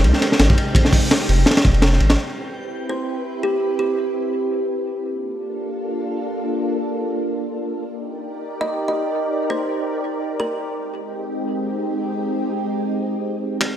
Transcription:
0.00 0.12 C2 loud
0.00 0.20 G#3 loud
0.00 0.20 C4 loud
0.00 0.20 D#4 loud
0.00 0.20 G4 loud
0.00 2.18 G4 medium
0.00 2.18 G5 medium
0.04 ride medium
0.13 snare soft
0.21 snare soft
0.21 ride medium
0.32 snare soft
0.39 0.48 G#1 loud
0.39 snare loud
0.39 ride medium
0.50 kick medium
0.58 ride medium
0.75 1.63 G#3 loud
0.75 1.63 C4 loud
0.75 1.63 D#4 loud
0.75 1.63 G4 loud
0.75 kick loud
0.75 ride medium
0.85 snare medium
0.93 kick loud
0.93 open hi-hat medium
1.11 snare loud
1.11 ride medium
1.21 snare soft
1.29 1.45 F1 medium
1.29 ride medium
1.46 snare medium
1.46 ride medium
1.51 snare loud
1.51 ride medium
1.57 snare loud
1.57 ride medium
1.65 1.99 F1 medium
1.65 kick medium
1.65 ride medium
1.74 ride soft
1.82 snare loud
1.82 ride medium
1.93 snare soft
2.00 2.16 G#1 medium
2.00 ride medium
2.10 snare loud
2.10 ride medium
2.18 5.02 C4 medium
2.18 5.02 E4 medium
2.18 5.02 G4 medium
2.18 5.02 B4 loud
2.89 3.11 C5 medium
3.43 3.65 G4 medium
3.79 4.29 G4 medium
5.04 7.88 A#3 medium
5.04 7.88 D4 medium
5.04 7.88 F4 medium
5.04 7.88 A4 loud
7.90 10.73 D#4 medium
7.90 10.73 G4 medium
7.90 10.73 A#4 medium
7.90 10.73 D5 loud
8.61 8.83 D#5 medium
8.88 9.14 D#5 medium
9.50 9.72 C5 medium
10.40 10.75 A#4 medium
10.75 13.59 G#3 medium
10.75 13.59 C4 medium
10.75 13.59 D#4 medium
10.75 13.59 G4 loud
13.60 13.77 C4 loud
13.60 13.77 E4 medium
13.60 13.77 G4 loud
13.60 13.77 B4 loud
13.60 kick loud
13.60 ride medium

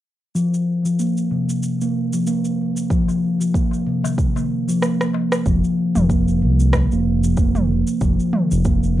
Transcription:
0.35 0.84 F3 medium
0.35 shaker soft
0.54 shaker soft
0.85 0.98 F3 medium
0.85 shaker medium
0.99 1.17 A#3 medium
0.99 shaker soft
1.17 shaker soft
1.31 1.48 C3 medium
1.49 shaker medium
1.63 shaker soft
1.81 1.95 A#3 medium
1.81 shaker soft
2.13 2.21 F3 medium
2.13 shaker medium
2.27 2.44 A#3 medium
2.27 shaker soft
2.45 shaker soft
2.77 shaker medium
2.90 3.39 F3 medium
2.90 kick loud
2.90 shaker medium
3.08 darbuka ka soft
3.08 shaker soft
3.40 3.53 F3 medium
3.40 shaker medium
3.54 3.72 A#3 medium
3.54 kick medium
3.54 shaker medium
3.71 darbuka ka soft
3.71 shaker soft
3.86 4.04 C3 medium
4.04 darbuka tek medium
4.04 darbuka dum medium
4.04 shaker medium
4.18 kick medium
4.18 shaker medium
4.36 4.50 A#3 medium
4.36 darbuka tek medium
4.36 darbuka dum loud
4.36 shaker soft
4.68 4.76 F3 medium
4.68 shaker medium
4.82 4.99 A#3 medium
4.82 cross-stick medium
4.82 shaker medium
5.01 cross-stick medium
5.01 shaker soft
5.13 darbuka ka soft
5.13 darbuka tek medium
5.32 cross-stick medium
5.32 shaker medium
5.46 5.61 F1 loud
5.46 5.94 F3 loud
5.46 kick medium
5.46 shaker medium
5.64 shaker soft
5.96 6.43 F1 medium
5.96 6.09 F3 medium
5.96 mid tom medium
5.96 shaker medium
6.10 6.27 A#3 medium
6.10 kick medium
6.10 shaker medium
6.28 shaker soft
6.42 6.87 C2 loud
6.42 6.59 C3 medium
6.60 shaker medium
6.73 kick medium
6.73 cross-stick medium
6.73 mid tom medium
6.73 shaker soft
6.92 7.34 F1 medium
6.92 7.05 A#3 medium
6.92 shaker soft
7.24 7.32 F3 medium
7.24 shaker medium
7.37 7.83 F1 medium
7.37 7.55 A#3 medium
7.37 kick loud
7.37 shaker medium
7.55 mid tom medium
7.55 shaker soft
7.87 shaker medium
8.01 8.16 F1 loud
8.01 8.50 F3 medium
8.01 kick loud
8.01 shaker medium
8.20 shaker soft
8.33 mid tom medium
8.51 8.99 F1 medium
8.51 8.64 F3 medium
8.51 shaker medium
8.65 8.82 A#3 medium
8.65 kick loud
8.65 shaker medium
8.83 shaker soft

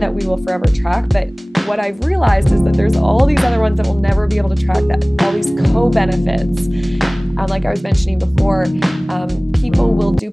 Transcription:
0.00 0.42 D#1 loud
0.00 2.42 F#3 medium
0.00 2.43 A#3 medium
0.00 2.44 C#4 medium
0.00 2.48 F4 medium
0.21 closed hi-hat medium
0.48 closed hi-hat soft
0.64 1.08 A#1 medium
0.64 kick medium
0.64 closed hi-hat medium
0.93 closed hi-hat soft
1.11 kick medium
1.11 closed hi-hat medium
1.38 closed hi-hat soft
1.56 snare loud
1.56 clap medium
1.56 closed hi-hat medium
1.83 closed hi-hat soft
2.01 2.44 D2 medium
2.01 closed hi-hat medium
2.27 kick medium
2.27 closed hi-hat soft
2.42 5.57 C#3 medium
2.42 5.60 F3 medium
2.46 5.15 C#2 loud
2.46 5.61 G#3 medium
2.46 4.71 C4 medium
2.46 kick loud
2.46 closed hi-hat medium
2.51 4.72 F4 medium
2.74 closed hi-hat soft
2.93 closed hi-hat medium
3.19 kick medium
3.19 closed hi-hat soft
3.38 snare loud
3.38 clap medium
3.38 closed hi-hat medium
3.84 closed hi-hat medium
4.08 kick medium
4.08 closed hi-hat medium
4.31 closed hi-hat medium
4.57 closed hi-hat soft
4.74 5.17 G#4 medium
4.74 closed hi-hat medium
5.01 closed hi-hat medium
5.20 5.45 F4 medium
5.20 snare loud
5.20 clap medium
5.20 closed hi-hat medium
5.45 5.89 C#4 medium
5.45 closed hi-hat soft
5.59 8.30 C#3 medium
5.59 8.32 F3 medium
5.63 7.69 F#1 medium
5.63 8.33 F#3 medium
5.63 8.34 A#3 medium
5.63 kick loud
5.63 closed hi-hat medium
5.67 5.74 D#4 medium
5.74 8.38 F4 medium
5.93 closed hi-hat soft
6.12 closed hi-hat medium
6.38 closed hi-hat soft
6.57 closed hi-hat medium
6.83 closed hi-hat medium
7.02 snare loud
7.02 clap medium
7.02 closed hi-hat medium
7.48 closed hi-hat medium
7.76 closed hi-hat soft
7.92 8.35 C#2 loud
7.92 kick medium
7.92 closed hi-hat medium
8.20 closed hi-hat soft
8.36 9.73 C#3 medium
8.36 9.70 F3 medium
8.36 9.74 F#3 medium
8.36 9.75 A#3 medium
8.36 kick loud
8.36 closed hi-hat medium
8.40 9.75 D#4 medium
8.65 closed hi-hat soft
8.83 snare loud
8.83 clap medium
8.83 closed hi-hat medium
9.10 closed hi-hat soft
9.29 9.72 F#1 medium
9.29 closed hi-hat medium
9.54 kick medium
9.54 closed hi-hat medium
9.69 10.19 D#3 medium
9.69 10.19 F3 medium
9.74 10.19 F1 loud
9.74 10.19 G#3 medium
9.74 10.19 C4 medium
9.74 kick loud
9.74 closed hi-hat medium
9.78 10.19 F4 medium
10.01 closed hi-hat soft

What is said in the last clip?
that we will forever track. But what I've realized is that there's all these other ones that will never be able to track that, all these co benefits. Um, like I was mentioning before, um, people will do